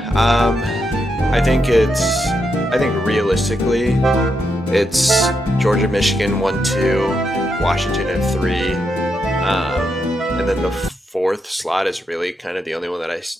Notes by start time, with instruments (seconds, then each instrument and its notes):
0.11 upright bass G1, steel-string acoustic guitar D3 F3 A#3 D4 G4
0.28 accordion F5
0.39 steel-string acoustic guitar D3 F3 A#3 D4 G4, accordion G5
0.55 accordion A5
0.64 upright bass A1, steel-string acoustic guitar D3 F3 A#3 D4 G4, accordion A#5
0.82 accordion G5
0.91 upright bass G1, steel-string acoustic guitar D3 F3 A#3 D4 G4, accordion A5
1.08 accordion G#5
1.18 upright bass F1, steel-string acoustic guitar F3 C4 D#4 A4, accordion G5
1.35 accordion F5
1.45 steel-string acoustic guitar F3 C4 D#4 A4, accordion E5
1.63 accordion D#5
1.72 upright bass C2, steel-string acoustic guitar F3 C4 D#4 A4, accordion D5
1.89 accordion D#5
1.99 steel-string acoustic guitar F3 C4 D#4 A4, accordion E5
2.16 accordion F5
2.24 upright bass A#1, steel-string acoustic guitar D3 F3 A#3 D4 G4, accordion G5
2.42 accordion F5
2.53 steel-string acoustic guitar D3 F3 A#3 D4 G4, accordion E5
2.69 accordion D#5
2.78 upright bass F2, steel-string acoustic guitar D3 F3 A#3 D4 G4, accordion D5
3.06 steel-string acoustic guitar D3 F3 A#3 D4 G4
3.32 upright bass G1, steel-string acoustic guitar D3 F3 A#3 D4 G4
3.60 steel-string acoustic guitar D3 F3 A#3 D4 G4
3.85 upright bass C2, steel-string acoustic guitar C3 G3 A#3 E4 G4
4.03 accordion G4 C5 E5 G5
4.13 steel-string acoustic guitar C3 G3 A#3 E4 G4, accordion E4 A#4 C5 E5
4.39 upright bass F2, steel-string acoustic guitar F3 C4 E4 A4
4.66 steel-string acoustic guitar F3 C4 E4 A4
4.93 upright bass C2, steel-string acoustic guitar F3 C4 E4 A4
5.09 accordion A4 E5 F5 A5
5.19 steel-string acoustic guitar F3 C4 E4 A4, accordion F4 A4 C5 F5
5.46 upright bass C2, steel-string acoustic guitar C3 G3 A#3 E4 G4
5.73 steel-string acoustic guitar C3 G3 A#3 E4 G4
6.00 upright bass G1, steel-string acoustic guitar C3 G3 A#3 E4 G4
6.27 steel-string acoustic guitar C3 G3 A#3 E4 G4
6.46 accordion B4
6.53 upright bass C2, steel-string acoustic guitar C3 G3 B3 E4 G4, violin E4
6.71 accordion C5
6.80 steel-string acoustic guitar C3 G3 B3 E4 G4
6.97 accordion D5
7.07 upright bass G1, steel-string acoustic guitar C3 G3 B3 E4 G4, accordion E5
7.24 accordion G5
7.34 steel-string acoustic guitar C3 G3 B3 E4 G4
7.51 accordion F5
7.60 upright bass G1, steel-string acoustic guitar D3 F3 A#3 D4 G4, violin F4
7.78 accordion D5
7.87 steel-string acoustic guitar D3 F3 A#3 D4 G4
8.04 accordion C5
8.14 upright bass C2, steel-string acoustic guitar C3 G3 A#3 E4 G4, violin G4
8.42 steel-string acoustic guitar C3 G3 A#3 E4 G4
8.60 accordion B4
8.68 upright bass F2, steel-string acoustic guitar F3 C4 E4 A4, violin A4
8.87 accordion C5
8.96 steel-string acoustic guitar F3 C4 E4 A4
9.13 accordion D5
9.23 upright bass C2, steel-string acoustic guitar F3 C4 E4 A4, accordion E5
9.50 steel-string acoustic guitar F3 C4 E4 A4
9.68 violin C5, accordion F5
9.76 upright bass E2, steel-string acoustic guitar E3 B3 D4 G#4 B4, violin B4, accordion D5
10.03 steel-string acoustic guitar E3 B3 D4 G#4 B4
10.20 accordion E5
10.29 upright bass B1, steel-string acoustic guitar E3 B3 D4 G#4 B4
10.56 steel-string acoustic guitar E3 B3 D4 G#4 B4, violin G#4
10.74 accordion B4
10.83 upright bass A1, steel-string acoustic guitar E3 G3 C4 E4 A4, violin G4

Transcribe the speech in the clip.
Um, I think it's, I think realistically, it's Georgia, Michigan, one, two, Washington at three. Um, and then the fourth slot is really kind of the only one that I,